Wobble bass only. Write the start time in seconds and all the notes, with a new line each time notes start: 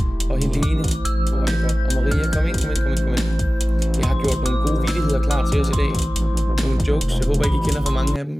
Already playing: E1
0.63 A1
1.05 A1
2.33 A1
2.75 A1
4.03 A1
4.46 A1
5.73 A1
6.16 A1
7.01 E1
7.43 A1
7.86 A1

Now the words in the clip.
Og Helene. Åh, oh, er det godt. Og Maria. Kom ind, kom ind, kom ind, kom ind. Jeg har gjort nogle gode vidigheder klar til os i dag. Nogle jokes. Jeg håber ikke, I kender for mange af dem.